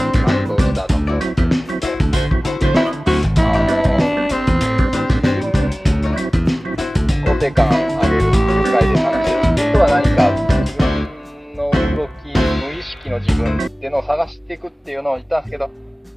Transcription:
Already playing: C4 D4
0.00 E3 G4 C5
0.14 A2 G3 B3 C4 D4, muted hollow-body jazz guitar stroke, kick, snare, closed hi-hat
0.27 G2 C4 D4 G4 C5, snare
0.45 A2 E3, muted hollow-body jazz guitar stroke
0.58 C#2 G3 B3 C4 D4 G4 C5, kick, closed hi-hat
0.75 muted hollow-body jazz guitar stroke, closed hi-hat
0.89 D2 D3, muted hollow-body jazz guitar stroke, kick, closed hi-hat
1.07 E4 F#4 D5
1.20 F#3 C4 E4, muted hollow-body jazz guitar stroke, closed hi-hat
1.37 E2 C4 E4, muted hollow-body jazz guitar stroke, kick, closed hi-hat
1.51 snare
1.69 F#3 C4 E4, muted hollow-body jazz guitar stroke, closed hi-hat
1.82 E4 F#4 C5, muted slap bass stroke, closed hi-hat
2.00 D2 D3, kick, closed hi-hat
2.13 D3 A3 F#4 C5, kick, closed hi-hat
2.31 F#3 C4 E4, muted hollow-body jazz guitar stroke, kick
2.44 D3 E4 F#4 C5, muted slap bass stroke, closed hi-hat
2.61 D3 F#3 A3 C4 E4 F#4 C5, muted hollow-body jazz guitar stroke, kick, snare, closed hi-hat
2.75 C4 E4 F#4 C5, snare
2.93 D3, muted hollow-body jazz guitar stroke, closed hi-hat
3.06 D2 F#3 C4 E4 F#4 C5, open hi-hat
3.23 G#1, muted hollow-body jazz guitar stroke, closed hi-hat
3.36 A1 A2 E3 E4, muted hollow-body jazz guitar stroke, kick, closed hi-hat
3.53 D4 G4 D5, closed hi-hat
3.68 G3 B3 C4 D4, muted hollow-body jazz guitar stroke, closed hi-hat
3.84 C2 C4 D4, muted hollow-body jazz guitar stroke, kick, closed hi-hat
3.99 D4, snare
4.16 G3 B3 C4 D4, muted hollow-body jazz guitar stroke
4.29 C4 D4 G4 C5, muted slap bass stroke, closed hi-hat
4.47 E2 A2 E3, muted hollow-body jazz guitar stroke, kick, closed hi-hat
4.61 A2, closed hi-hat
4.78 G3 B3 C4 D4, muted hollow-body jazz guitar stroke, kick, closed hi-hat
4.93 A2 E3 D4 G4 C5, muted slap bass stroke, closed hi-hat
5.10 A2 G3 B3 C4 D4, muted hollow-body jazz guitar stroke, kick, snare, closed hi-hat
5.23 G2 C4 D4 G4 C5, snare
5.41 A2 E3, muted hollow-body jazz guitar stroke, closed hi-hat
5.54 C#2 G3 B3 C4 D4 G4 C5, kick, closed hi-hat
5.72 muted hollow-body jazz guitar stroke, closed hi-hat
5.85 D2 D3, muted hollow-body jazz guitar stroke, kick, closed hi-hat
6.03 E4 F#4 D5, closed hi-hat
6.16 F#3 C4 E4, muted hollow-body jazz guitar stroke, closed hi-hat
6.33 E2 C4 E4, muted hollow-body jazz guitar stroke, kick, closed hi-hat
6.47 snare
6.65 F#3 C4 E4, muted hollow-body jazz guitar stroke
6.78 E4 F#4 C5, muted slap bass stroke, snare, closed hi-hat
6.95 D2 D3, muted hollow-body jazz guitar stroke, kick, closed hi-hat
7.09 D3, muted hollow-body jazz guitar stroke, kick, closed hi-hat
7.26 F#3 C4 E4 F#4 C5, kick
7.40 D3, muted slap bass stroke, muted hollow-body jazz guitar stroke, closed hi-hat
7.57 D3 F#3 C4 E4, muted hollow-body jazz guitar stroke, kick, snare, closed hi-hat
7.71 C4 E4 F#4 C5, snare
7.88 D3, muted hollow-body jazz guitar stroke, closed hi-hat
8.00 D2 F#3 C4 E4 F#4 C5, closed hi-hat
8.04 F#4
8.19 G#1, muted hollow-body jazz guitar stroke, closed hi-hat
8.31 A1 A2 E3 G4, muted hollow-body jazz guitar stroke, kick, closed hi-hat
8.48 D4 G4 D5, closed hi-hat
8.62 G3 B3 C4 D4, muted hollow-body jazz guitar stroke, closed hi-hat
8.79 C2 C4 D4, muted hollow-body jazz guitar stroke, kick, closed hi-hat
8.95 E4, snare
9.11 G3 B3 C4 D4, muted hollow-body jazz guitar stroke, closed hi-hat
9.24 D4 G4 C5, muted slap bass stroke, snare, closed hi-hat
9.41 E2 A2 E3, muted hollow-body jazz guitar stroke, kick, closed hi-hat
9.57 A2 D4, closed hi-hat
9.74 G3 B3 C4 D4, muted hollow-body jazz guitar stroke, kick, closed hi-hat
9.87 A2 E3 D4 G4 C5, muted slap bass stroke, closed hi-hat
10.04 A2 G3 B3 C4 D4, muted hollow-body jazz guitar stroke, kick, snare, closed hi-hat
10.18 G2 C4 D4 E4 G4 C5, snare
10.36 A2 E3, muted hollow-body jazz guitar stroke, closed hi-hat
10.49 C#2 G3 B3 C4 D4 G4 C5, kick, closed hi-hat
10.66 muted hollow-body jazz guitar stroke, closed hi-hat
10.79 D2 A3 E4 F#4 C5 D5, kick, snare, crash
11.72 D2 F#3 A3 C4 E4 F#4 C5, kick, snare
12.35 D2 A3 E4 F#4 C5, kick, snare, crash
13.28 D2 D3, muted hollow-body jazz guitar stroke, kick, closed hi-hat
13.46 E4 F#4 C5
13.59 F#3 C4 E4, muted hollow-body jazz guitar stroke, closed hi-hat

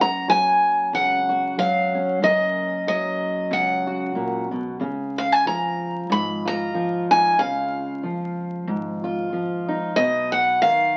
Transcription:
Already playing: F#1 F#2 C#4
0.01 A#5
0.28 F#3 G#5
0.93 C#2 C#3 F#5
1.29 F#4
1.58 F#3 F5
1.95 C#4
2.22 F#1 F#2 D#5
2.87 F#3 D#5
3.51 C#2 C#3 F#5
3.87 F#4
4.15 A#2
4.51 B2
4.80 C#2 C#3
5.18 F5
5.32 G#5
5.45 F3 A#5
6.10 G#1 G#2 B5
6.45 F4 A#5
6.74 F3
7.11 D#4 G#5
7.38 C#2 C#3 F5
8.03 F3
8.68 G#1 G#2
9.04 F4
9.33 F3
9.68 D#4
9.96 B1 B2 D#5
10.32 F#5
10.62 D#3 F5

